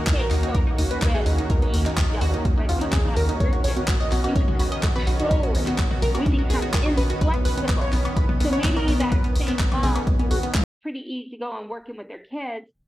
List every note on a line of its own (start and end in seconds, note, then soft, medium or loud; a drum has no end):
0.00 10.64 D#3 medium
0.00 3.36 A#3 medium
0.00 10.64 C#4 medium
0.00 3.36 F#4 medium
0.07 0.15 D#2 medium
0.07 0.16 D#4 medium
0.07 kick loud
0.07 clap loud
0.07 closed hi-hat medium
0.19 0.28 A#4 medium
0.31 0.47 D#2 medium
0.31 0.40 D#4 medium
0.31 clap soft
0.31 open hi-hat loud
0.43 0.52 D#4 medium
0.43 closed hi-hat soft
0.55 0.63 D#2 medium
0.55 0.64 A#4 loud
0.55 kick loud
0.55 closed hi-hat medium
0.67 0.76 D#4 medium
0.78 0.86 D#2 medium
0.78 0.88 D#4 medium
0.78 open hi-hat loud
0.91 0.99 B4 medium
0.91 closed hi-hat medium
1.02 1.18 D#2 loud
1.02 1.12 D#4 medium
1.02 kick loud
1.02 clap loud
1.02 closed hi-hat medium
1.15 1.23 G#4 medium
1.26 1.42 D#2 medium
1.26 1.35 D#4 medium
1.26 open hi-hat medium
1.38 1.47 D#4 medium
1.38 closed hi-hat medium
1.50 1.66 D#2 loud
1.50 1.59 A#4 medium
1.50 kick loud
1.50 closed hi-hat medium
1.62 1.71 D#4 medium
1.62 closed hi-hat soft
1.74 1.89 D#2 medium
1.74 open hi-hat loud
1.86 1.95 D#4 medium
1.86 clap soft
1.86 closed hi-hat medium
1.97 2.05 D#2 medium
1.97 2.07 D#4 medium
1.97 kick loud
1.97 clap loud
1.97 closed hi-hat medium
2.10 2.18 D#4 medium
2.21 2.37 D#2 medium
2.21 2.31 F#4 medium
2.21 open hi-hat loud
2.34 2.42 D#4 medium
2.34 closed hi-hat medium
2.45 2.53 D#2 medium
2.45 kick loud
2.45 closed hi-hat medium
2.58 2.66 D#4 medium
2.69 2.77 D#2 medium
2.69 2.78 F4 medium
2.69 open hi-hat loud
2.81 2.90 D#4 medium
2.81 closed hi-hat medium
2.93 3.08 D#2 loud
2.93 3.02 G#4 medium
2.93 kick loud
2.93 clap loud
2.93 closed hi-hat medium
3.05 3.14 D#4 medium
3.17 3.32 D#2 medium
3.17 3.26 A#4 medium
3.17 open hi-hat loud
3.29 3.37 D#4 medium
3.29 closed hi-hat medium
3.40 3.56 B1 loud
3.40 10.64 B3 medium
3.40 3.50 C#5 loud
3.40 10.64 D#5 medium
3.40 kick loud
3.40 closed hi-hat medium
3.53 3.61 F#4 medium
3.53 closed hi-hat soft
3.64 3.80 B1 medium
3.64 3.73 C#5 medium
3.64 open hi-hat loud
3.77 3.85 F#4 medium
3.77 closed hi-hat medium
3.77 high conga medium
3.88 3.96 B1 medium
3.88 3.97 F#4 medium
3.88 kick loud
3.88 clap loud
3.88 closed hi-hat medium
4.00 4.09 D#5 loud
4.12 4.27 B1 medium
4.12 4.21 F#4 medium
4.12 clap soft
4.12 open hi-hat loud
4.12 high conga medium
4.24 4.33 F#4 medium
4.24 closed hi-hat medium
4.24 high woodblock medium
4.36 4.44 B1 medium
4.36 4.45 C#5 loud
4.36 kick loud
4.36 closed hi-hat medium
4.48 4.56 F#4 medium
4.48 mid tom loud
4.59 4.67 B1 medium
4.59 4.69 F#4 medium
4.59 open hi-hat loud
4.72 4.80 D#5 medium
4.72 closed hi-hat medium
4.83 4.99 B1 loud
4.83 4.92 F#4 medium
4.83 kick loud
4.83 clap loud
4.83 closed hi-hat medium
4.96 5.04 B4 loud
4.96 high conga medium
4.96 high woodblock medium
5.07 5.23 B1 medium
5.07 5.16 F#4 medium
5.07 open hi-hat medium
5.19 5.28 F#4 medium
5.19 closed hi-hat medium
5.31 5.47 B1 loud
5.31 5.40 C#5 medium
5.31 kick loud
5.31 closed hi-hat medium
5.43 5.52 F#4 medium
5.43 closed hi-hat soft
5.55 5.70 B1 medium
5.55 open hi-hat loud
5.67 5.76 F#4 medium
5.67 clap soft
5.67 closed hi-hat medium
5.67 high conga medium
5.78 5.86 B1 medium
5.78 5.88 F#4 medium
5.78 kick loud
5.78 clap loud
5.78 closed hi-hat medium
5.91 5.99 F#4 medium
5.91 mid tom medium
6.02 6.18 B1 medium
6.02 6.12 A#4 medium
6.02 open hi-hat medium
6.02 mid tom medium
6.15 6.23 F#4 medium
6.15 closed hi-hat medium
6.15 high woodblock medium
6.26 6.34 B1 medium
6.26 kick loud
6.26 closed hi-hat medium
6.39 6.47 F#4 medium
6.50 6.58 B1 medium
6.50 6.59 G#4 medium
6.50 open hi-hat loud
6.62 6.71 F#4 medium
6.62 closed hi-hat medium
6.74 6.89 B1 loud
6.74 6.83 A#4 loud
6.74 kick loud
6.74 clap loud
6.74 closed hi-hat medium
6.86 6.95 F#4 medium
6.86 high woodblock medium
6.97 7.13 B1 medium
6.97 7.07 B4 medium
6.97 open hi-hat medium
7.10 7.18 F#4 medium
7.10 closed hi-hat medium
7.21 7.37 B1 loud
7.21 7.31 B4 loud
7.21 kick loud
7.21 closed hi-hat medium
7.34 7.42 B3 medium
7.34 closed hi-hat soft
7.45 7.61 B1 medium
7.45 7.54 B4 medium
7.45 open hi-hat loud
7.58 7.66 B3 medium
7.58 closed hi-hat medium
7.58 high conga medium
7.69 7.77 B1 medium
7.69 7.78 B3 medium
7.69 kick loud
7.69 clap loud
7.69 closed hi-hat medium
7.81 7.90 C#5 medium
7.93 8.08 B1 medium
7.93 8.02 B3 medium
7.93 clap soft
7.93 open hi-hat medium
7.93 high conga medium
8.05 8.14 B3 medium
8.05 closed hi-hat medium
8.05 high woodblock medium
8.16 8.25 B1 medium
8.16 8.26 B4 loud
8.16 kick loud
8.16 closed hi-hat medium
8.29 8.37 B3 medium
8.29 mid tom medium
8.40 8.48 B1 medium
8.40 8.50 B3 medium
8.40 open hi-hat loud
8.53 8.61 C#5 medium
8.53 closed hi-hat medium
8.64 8.80 B1 loud
8.64 8.73 B3 medium
8.64 kick loud
8.64 clap loud
8.64 closed hi-hat medium
8.77 8.85 A#4 loud
8.77 high conga medium
8.77 high woodblock medium
8.88 9.04 B1 medium
8.88 8.97 B3 medium
8.88 open hi-hat medium
9.00 9.09 B3 medium
9.00 closed hi-hat medium
9.12 9.27 B1 loud
9.12 9.21 B4 medium
9.12 kick loud
9.12 closed hi-hat medium
9.24 9.33 B3 medium
9.24 closed hi-hat soft
9.36 9.51 B1 medium
9.36 open hi-hat loud
9.48 9.57 B3 medium
9.48 clap soft
9.48 closed hi-hat medium
9.48 high conga medium
9.59 9.67 B1 medium
9.59 9.69 B3 medium
9.59 kick loud
9.59 clap loud
9.59 closed hi-hat medium
9.72 9.80 B3 medium
9.72 closed hi-hat soft
9.72 mid tom medium
9.72 high woodblock medium
9.83 9.99 B1 medium
9.83 9.92 G#4 medium
9.83 open hi-hat medium
9.83 mid tom medium
9.83 high conga medium
9.96 10.04 B3 medium
9.96 closed hi-hat medium
9.96 high woodblock medium
10.07 10.15 B1 medium
10.07 kick loud
10.07 closed hi-hat medium
10.19 10.28 B3 medium
10.19 closed hi-hat soft
10.19 high conga medium
10.31 10.39 B1 medium
10.31 10.40 F#4 medium
10.31 open hi-hat loud
10.43 10.52 B3 medium
10.43 closed hi-hat medium
10.55 10.64 B1 loud
10.55 10.64 F4 loud
10.55 kick loud
10.55 clap loud
10.55 closed hi-hat medium
10.55 high tom medium